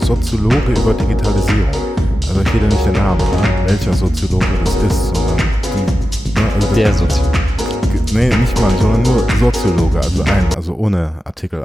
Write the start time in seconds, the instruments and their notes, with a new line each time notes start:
0.02 fm bass G#1, kick, closed hi-hat
0.16 fm bass D#2, closed hi-hat
0.27 closed hi-hat, open hi-hat
0.40 fm bass D#1
0.51 grand piano G#2 B3 C#4 F#4 G#4 A#4, kick, snare, clap, closed hi-hat
0.75 grand piano G#2 B3 C#4 F#4 G#4 A#4, kick, closed hi-hat, open hi-hat
1.00 grand piano G#2 B3 C#4 F#4 G#4 A#4, kick, closed hi-hat
1.13 fm bass G#1
1.24 grand piano G#2 B3 C#4 F#4 G#4 A#4, closed hi-hat, open hi-hat
1.38 open hi-hat
1.49 kick, snare, clap, closed hi-hat
1.73 grand piano B3 C#4 F#4 G#4 A#4, closed hi-hat, open hi-hat
1.97 fm bass F#1, kick, closed hi-hat
2.11 fm bass C#2
2.22 closed hi-hat, open hi-hat
2.35 fm bass C#2, open hi-hat
2.46 grand piano F#3 C#4 F4 F#4 G#4 A#4, kick, snare, clap, closed hi-hat
2.60 snare
2.71 grand piano F#3 C#4 F4 F#4 G#4 A#4, closed hi-hat, open hi-hat
2.84 closed hi-hat
2.95 grand piano F#3 C#4 F4 F#4 G#4 A#4, kick, clap, closed hi-hat
3.08 fm bass F#1, snare
3.19 grand piano F#3 C#4 F4 F#4 G#4 A#4, kick, snare, closed hi-hat, open hi-hat
3.26 snare, closed hi-hat
3.33 fm bass F#2, grand piano F#3 C#4 F4 F#4 G#4 D#5, snare, closed hi-hat
3.38 snare, closed hi-hat
3.44 grand piano F#3 C#4 F4 F#4 G#4 C#5, kick, clap, closed hi-hat
3.57 closed hi-hat
3.68 closed hi-hat, open hi-hat
3.81 fm bass A#1, closed hi-hat
3.92 fm bass G#1, kick, closed hi-hat, cabasa
4.06 fm bass D#2, closed hi-hat, cabasa
4.17 closed hi-hat, open hi-hat, cabasa
4.30 fm bass D#1, cabasa
4.41 grand piano G#2 B3 C#4 F#4 G#4 A#4, kick, snare, clap, closed hi-hat, cabasa
4.55 cabasa
4.66 grand piano G#2 B3 C#4 F#4 G#4 A#4, kick, closed hi-hat, open hi-hat, cabasa
4.79 cabasa
4.90 grand piano G#2 B3 C#4 F#4 G#4 A#4, kick, closed hi-hat, cabasa
5.04 fm bass G#1, cabasa
5.15 grand piano G#2 B3 C#4 F#4 G#4 A#4, closed hi-hat, open hi-hat, cabasa
5.28 open hi-hat, cabasa
5.39 kick, snare, clap, closed hi-hat, cabasa
5.53 cabasa
5.63 grand piano C#3 B3 C#4 F4 G#4 B4, closed hi-hat, open hi-hat, cabasa
5.77 cabasa
5.88 fm bass C#2, kick, closed hi-hat, cabasa
6.01 fm bass G#1, cabasa
6.12 closed hi-hat, open hi-hat, cabasa
6.26 fm bass G#1, open hi-hat, cabasa
6.36 grand piano C#3 B3 C#4 F4 G#4 B4, kick, snare, clap, closed hi-hat, cabasa
6.50 snare, cabasa
6.61 grand piano C#3 B3 C#4 F4 G#4 B4, closed hi-hat, open hi-hat, cabasa
6.74 closed hi-hat, cabasa
6.85 grand piano C#3 B3 C#4 F4 G#4 B4, kick, clap, closed hi-hat, cabasa
6.99 fm bass C#2, snare, cabasa
7.10 grand piano C#3 B3 C#4 F4 G#4 B4, kick, closed hi-hat, open hi-hat, cabasa
7.23 cabasa
7.34 kick, snare, clap, closed hi-hat, cabasa
7.47 snare, cabasa
7.58 grand piano G#2 B3 C#4 F#4 G#4 A#4, closed hi-hat, open hi-hat, cabasa
7.72 cabasa
7.83 fm bass G#1, kick, closed hi-hat, cabasa
7.96 fm bass D#2, closed hi-hat, cabasa
8.07 closed hi-hat, open hi-hat, cabasa
8.21 fm bass D#1, cabasa
8.32 grand piano G#2 B3 C#4 F#4 G#4 A#4, kick, snare, clap, closed hi-hat, cabasa
8.45 cabasa
8.56 grand piano G#2 B3 C#4 F#4 G#4 A#4, kick, snare, closed hi-hat, open hi-hat, cabasa
8.69 snare, closed hi-hat, cabasa
8.80 grand piano G#2 B3 C#4 F#4 G#4 A#4, kick, closed hi-hat, cabasa
8.94 fm bass G#1, cabasa
9.05 grand piano G#2 B3 C#4 F#4 G#4 A#4, closed hi-hat, open hi-hat, cabasa
9.18 open hi-hat, cabasa
9.29 kick, snare, clap, closed hi-hat, cabasa
9.43 cabasa
9.54 grand piano B3 C#4 F#4 G#4 A#4, closed hi-hat, open hi-hat, cabasa
9.67 cabasa
9.78 fm bass F#1, kick, closed hi-hat, cabasa
9.91 fm bass C#2, cabasa
10.02 closed hi-hat, open hi-hat, cabasa
10.16 fm bass C#2, open hi-hat, cabasa
10.27 grand piano F#3 C#4 F4 F#4 G#4 A#4, kick, snare, clap, closed hi-hat, cabasa
10.40 snare, cabasa
10.51 kick, closed hi-hat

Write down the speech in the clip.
Soziologe über Digitalisierung. Also da steht ja nicht der Name, ne? welcher Soziologe das ist, sondern die, ne? also das, der Soziologe. Nee, nicht mal, sondern nur Soziologe, also mhm. ein, also ohne Artikel.